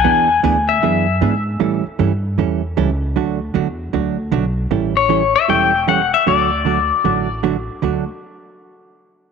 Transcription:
X:1
M:4/4
L:1/16
Q:"Swing" 1/4=154
K:D
V:1 name="Pedal steel guitar"
^g4 z2 e8 z2 | z16 | z16 | z2 c4 e2 g4 f2 e2 |
d12 z4 | z16 |]
V:2 name="Hollow-body jazz guitar"
[E,B,D^G]2 z2 [E,B,DG] z3 [E,B,DG]2 z2 [E,B,DG] z3 | [E,G,CEA]2 z2 [E,G,CEA] z3 [E,G,CEA]2 z2 [E,G,CEA] z3 | [D,F,A,DF]2 z2 [D,F,A,DF] z3 [D,F,A,DF]2 z2 [D,F,A,DF] z3 | [E,G,CEA]2 z2 [E,G,CEA] z3 [E,G,CEA]2 z2 [E,G,CEA] z3 |
[D,F,A,DF]2 z2 [D,F,A,DF] z3 [D,F,A,DF]2 z2 [D,F,A,DF] z3 | [D,F,A,DF]2 z12 z2 |]
V:3 name="Upright bass" clef=bass
E,,4 D,,4 F,,4 ^G,,4 | A,,2 z2 G,,4 E,,4 C,,4 | D,,4 E,,4 D,,4 B,,,4 | A,,,8 E,,,8 |
D,,8 A,,,8 | D,,2 z12 z2 |]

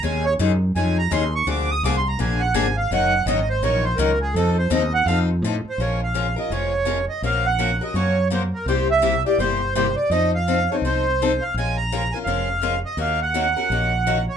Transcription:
X:1
M:4/4
L:1/16
Q:"Swing" 1/4=167
K:Bbm
V:1 name="Accordion"
a2 d2 z4 a2 b2 c'2 d'2 | =d'2 e'2 (3d'2 c'2 b2 a2 g2 a2 f2 | g4 e2 c2 d2 c2 B2 A2 | =A2 c2 e2 g2 f2 z4 c2 |
d2 f4 e2 d6 e2 | f2 g4 e2 d4 c2 B2 | c2 =e4 =d2 c4 c2 d2 | e2 f4 d2 c6 f2 |
a2 b4 a2 f6 e2 | f2 g12 d2 |]
V:2 name="Steel-string acoustic guitar"
[E,A,DEA]2 z2 [E,A,DEA] z3 [E,A,DEA]2 z2 [E,A,DEA] z3 | [=D,F,B,=DA]2 z2 [D,F,B,DA] z3 [D,F,B,DA]2 z2 [D,F,B,DA] z3 | [E,G,DEB]2 z2 [E,G,DEB] z3 [E,G,DEB]2 z2 [E,G,DEB] z3 | [F,CE=A]2 z2 [F,CEA] z3 [F,CEA]2 z2 [F,CEA] z3 |
[F,A,DFB]2 z2 [F,A,DFB] z [DFB]2 [F,A,DFB]2 z2 [F,A,DFB] z3 | [F,B,DGB]2 z2 [F,B,DGB] z [DGB]2 [F,B,DGB]2 z2 [F,B,DGB] z3 | [C,=G,B,=E=G]2 z2 [C,G,B,EG] z [B,EG]2 [C,G,B,EG]2 z2 [C,G,B,EG] z3 | [F,CE=A]2 z2 [F,CEA] z [CEA]2 [F,CEA]2 z2 [F,CEA] z3 |
[F,A,DFB]2 z2 [F,A,DFB] z [DFB]2 [F,A,DFB]2 z2 [F,A,DFB] z3 | [E,B,DGB]2 z2 [E,B,DGB] z [DGB]2 [E,B,DGB]2 z2 [E,B,DGB] z3 |]
V:3 name="Fretless electric bass" clef=bass
E,,4 G,,4 F,,4 E,,4 | =D,,4 C,,4 B,,,4 A,,,4 | G,,,4 A,,,4 B,,,4 D,,4 | F,,4 E,,4 F,,4 =A,,2 z2 |
B,,,8 F,,,8 | B,,,8 G,,8 | C,,8 =G,,,8 | F,,8 C,,8 |
B,,,8 F,,,8 | E,,8 B,,,8 |]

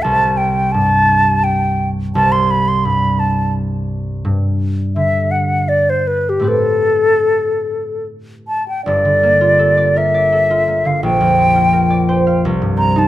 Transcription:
X:1
M:3/4
L:1/16
Q:1/4=84
K:Am
V:1 name="Flute"
a2 g2 a4 g3 z | a c' b c' b2 a2 z4 | z4 e2 ^f2 d c B G | A8 z2 a g |
[K:Gdor] d6 e4- e f | g8 z2 b a |]
V:2 name="Harp"
[C,,Ed]4 G,,8 | C,,4 G,,8 | G,,4 D,8 | [A,,A,CGB]12 |
[K:Gdor] [G,,,G,,] D, B, F A d B d A F B, D, | B,,, F,, C F B d c f C,, G,, C _E |]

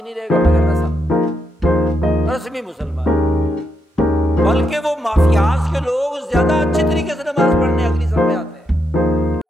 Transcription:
X:1
M:3/4
L:1/8
Q:"Swing" 1/4=153
K:Ab
V:1 name="Upright piano"
z [F,B,EAc]3 z [F,B,EAB] | z2 [F,B,EAc] z [F,B,EAe] z | z3 [E,A,DGB]3 | z2 [E,A,DGB]2 [F,B,EAc] z |
z2 [F,B,EAc] z3 | z2 [F,B,EAc]2 [F,B,EAe] z | z [F,B,EAc]3 z [F,B,EAc] | z3 [F,B,EAc]3 |]
V:2 name="Upright bass" clef=bass
z2 E,,3 z | z2 E,,3 z | z2 E,,3 z | z2 E,,3 z |
z2 E,,3 z | z2 E,,3 z | z2 E,,3 z | z2 E,,3 z |]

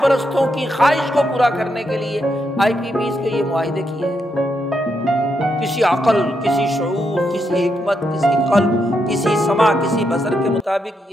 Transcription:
X:1
M:6/8
L:1/16
Q:3/8=57
K:Bbm
V:1 name="Grand piano"
B2 c2 d2 e4 c2 | d4 A2 B4 d2 | d2 e2 f2 g4 e2 | f4 c2 d4 f2 |
F2 G2 A2 B4 =G2 |]
V:2 name="Grand piano" clef=bass
D,2 E,2 D,2 C,2 F,2 E,2 | D,2 B,,2 C,2 D,2 E,2 F,2 | D,3 B,, C, D, E,3 C, B,, C, | D,3 E, F, G, F,3 E, D, C, |
A,, B,, C, D, E, F, =E, C, B,, D, C, B,, |]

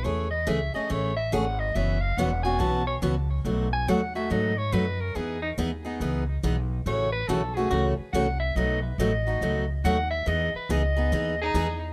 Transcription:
X:1
M:4/4
L:1/8
Q:"Swing" 1/4=141
K:E
V:1 name="Soprano saxophone"
c d e d c e f d | e =f ^f g a c z2 | z g f e d c B ^A | G D z6 |
c B A G F z f e | d B d3 z f e | d B d3 G2 z |]
V:2 name="Violin"
z8 | z8 | z8 | z8 |
z8 | z8 | z4 z D2 z |]
V:3 name="Steel-string acoustic guitar"
[E,A,CG] z [E,A,CG] [A,CG] [E,A,CG] z [E,A,CG] z | [B,,E,B,CF] z [B,,E,B,CF] [B,CF] [B,,E,B,CF] z [B,,E,B,CF] z | [B,,F,A,DF] z [B,,F,A,DF] [A,DF] [B,,F,A,DF] z [B,,F,A,DF] z | [E,B,DG] z [E,B,DG] [B,DG] [E,B,DG] z [E,B,DG] z |
[C,E,A,CF] z [C,E,A,CF] [A,CF] [C,E,A,CF] z [C,E,A,CF] z | [B,,F,A,DF] z [B,,F,A,DF] [A,DF] [B,,F,A,DF] z [B,,F,A,DF] z | [E,B,DG] z [E,B,DG] [B,DG] [E,B,DG] z [E,B,DG] z |]
V:4 name="Upright bass" clef=bass
E,,2 C,, z A,,,2 G,,,2 | F,,,2 E,,,2 B,,,2 C,,2 | B,,,2 D,,2 G,,2 F,,2 | E,,2 D,,2 C,,2 B,,,2 |
A,,,2 B,,,2 C,, z =C,,2 | B,,,2 A,,,2 C,,2 D,,2 | E,, z C,,2 D,,2 E,,2 |]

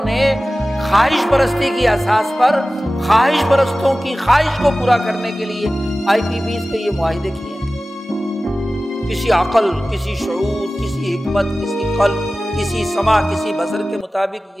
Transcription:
X:1
M:4/4
L:1/16
Q:"Swing 16ths" 1/4=86
K:Ab
V:1 name="String section"
[Aa]8 [cc']8 | [dd']8 [ee']8 | [ff']8 [dd']8 | [cc']8 [dd']8 |
[ee']16 |]
V:2 name="French horn"
E2 E4 F6 E3 C | B,8 z8 | z16 | z16 |
z2 B4 A2 F2 E4- E =D |]
V:3 name="Tine electric piano"
[A,B,CE]6 z8 [G,B,CE]2 | [_G,B,DF]6 z4 [G,B,CF]4 z2 | [A,CEF]6 z8 [A,CEF]2 | [B,DFG]6 z4 [B,D=EG]4 z2 |
[A,CEG]6 z8 [A,CEG]2 |]
V:4 name="Fingered electric bass" clef=bass
A,,,2 z C,,3 z A,,,2 z A,,, A,, z4 | E,,2 z _G,,4 z A,,,2 A,,, A,, z4 | D,,2 z F,,3 z D,,3 z D,, z4 | G,,,2 z B,,,3 z G,,, C,,2 z D,, z C,, C,2 |
F,,,2 z A,,,3 z F,,,2 z F,,, F,, z4 |]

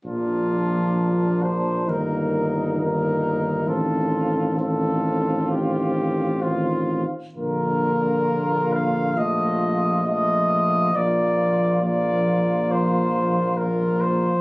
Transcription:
X:1
M:4/4
L:1/8
Q:1/4=67
K:Bb
V:1 name="Trumpet"
F3 c B2 B2 | A2 A2 G2 F z | B3 f e2 e2 | d2 d2 c2 B c |]
V:2 name="Flugelhorn"
D4 E2 E2 | F2 F4 F z | F4 F2 F2 | F2 F4 F2 |]
V:3 name="French horn"
B,4 B,2 B,2 | C2 C4 C z | B,4 A,2 A,2 | B,2 B,4 B,2 |]
V:4 name="Euphonium" clef=bass
F,4 E,2 E,2 | E,2 E,4 E, z | D,4 F,2 F,2 | F,2 F,4 F,2 |]
V:5 name="Tuba" clef=bass
B,,,4 G,,,4 | A,,,6- A,,, z | B,,,8 | B,,,8 |]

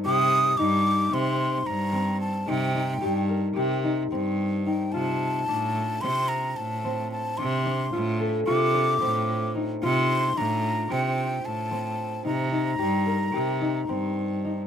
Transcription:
X:1
M:9/8
L:1/8
Q:3/8=74
K:Cdor
V:1 name="Flute"
e'2 d'2 c'2 b2 a | g3 z4 z g | a4 c' b a2 a | c'3 z d'4 z |
c'2 b2 g2 a3 | b6- b z2 |]
V:2 name="Harp"
G2 E2 C2 z C2 | E E G B G E C2 E | F2 D2 C2 z C2 | D D F A F D C2 E |
F2 D2 C2 z C2 | E E G B G E C2 E |]
V:3 name="Cello" clef=bass
C,2 G,,2 C,2 G,,3 | C,2 G,,2 C,2 G,,3 | C,2 A,,2 C,2 A,,3 | C,2 A,,2 C,2 A,,3 |
C,2 A,,2 C,2 A,,3 | C,2 G,,2 C,2 G,,3 |]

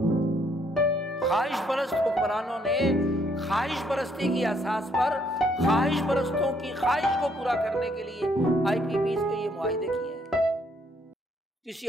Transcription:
X:1
M:4/4
L:1/16
Q:"Swing" 1/4=86
K:Em
V:1 name="Upright piano"
G z3 d2 c4 e2 f2 d2- | d4 z8 a2 f2 | g2 B2 d2 f2 g2 e2 B2 G2 | F2 G2 ^G2 A2 B2 e2 z4 |]
V:2 name="Upright piano" clef=bass
[A,,E,G,C]16 | [E,,E,G,D]8 [F,B,E]8 | [E,,E,G,D]16 | [C,E,B,E]16 |]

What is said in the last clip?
خواہش پرست حکمرانوں نے خواہش پرستی کی احساس پر خواہش پرستوں کی خواہش کو پورا کرنے کے لیے آئی پی پیز کے یہ معاہدے کیے ہیں۔ کسی